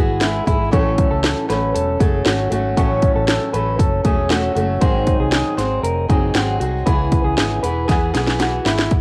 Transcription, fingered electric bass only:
Already playing: G#1
0.47 G#1
0.73 A1
1.11 C#2
1.50 A1
1.75 E1
2.00 F#1
2.26 G#1
2.51 G#1
2.77 A1
3.15 A1
3.54 A1
3.79 F#1
4.05 E1
4.56 F#1
4.82 G#1
5.19 C2
5.58 G#1
5.83 F1
6.09 F#1
6.35 G#1
6.60 C2
6.87 C#2
7.24 C#2
7.38 G#1
7.63 E1
7.89 E2
8.15 B1
8.65 G#1
8.91 A1

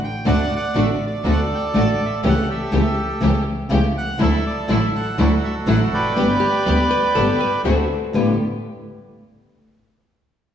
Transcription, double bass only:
0.26 D2
0.75 A1
1.25 D2
1.75 A1
2.24 C#2
2.73 C#2
3.22 C#2
3.71 C#2
4.21 D2
4.69 A1
5.18 D2
5.67 A1
5.93 F1
6.17 G1
6.67 D2
7.16 G1
7.65 D2
8.15 G1

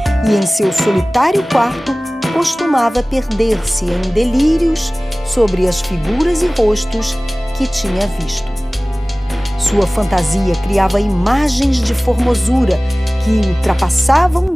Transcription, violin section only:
2.95 C4 F4 A4 D5
5.85 E5
8.74 B3 G4 G#4 F5
11.63 C4 G4 B4 E5

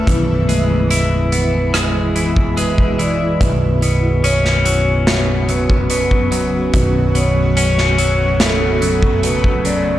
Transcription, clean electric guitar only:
0.07 E2
0.49 G#3
0.91 E4
1.32 B3
1.74 G#3
2.16 E3
2.57 G#3
2.99 E3
3.41 B1
3.83 B2
4.24 C#4
4.66 F#3
5.07 B2
5.49 F#2
5.90 B2
6.32 F#2
6.74 B1
7.15 B2
7.57 C#4
7.98 F#3
8.40 B2
8.82 F#2
9.23 B2
9.65 F#2

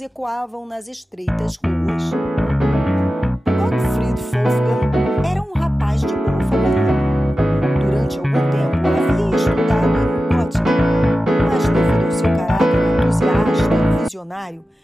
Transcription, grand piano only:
2.11 E3 A3 B3 C#4 G#4
2.60 E3 A3 B3 C#4 G#4
2.73 E3 A3 B3 C#4 D#4
3.46 F#3 A3 B3 D#4 A4
3.71 F#3 A3 B3 D#4 B4
4.44 F#3 A3 B3 D#4 B4 F#5
4.69 A5
4.92 F#3 A3 B3 D#4 F#4 F#5
5.04 F#3 A3 B3 D#4 A4
6.02 F#3 A3 C#4 E4 G#4
6.52 F#3 A3 C#4 E4 A4
6.63 F#3 A3 C#4 E4 F#4
6.87 E3 B3 C#4 D#4 F#4
7.37 E3 B3 C#4 D#4 G#4
7.61 E3 B3 C#4 D#4 F#4
8.34 E3 B3 C#4 D#4 G#4 F#5
8.59 E5
8.84 E3 B3 C#4 D#4 F#4 E5
8.96 E3 B3 C#4 D#4 F#4
9.32 E3 A3 B3 C#4 G#4
9.57 E3 A3 B3 C#4 A4
9.81 E3 A3 B3 C#4 G#4
10.65 E3 A3 B3 C#4 B4
11.26 E3 A3 B3 C#4 G#4
11.50 E3 A3 B3 C#4 G#4
11.75 E3 A3 B3 C#4 A4
12.25 E5
12.48 A5
12.60 E3 A3 B3 C#4 B4
13.21 E3 A3 B3 C#4 G#4
13.45 E3 A3 B3 C#4 G#4
13.70 E3 A3 B3 C#4 D#4

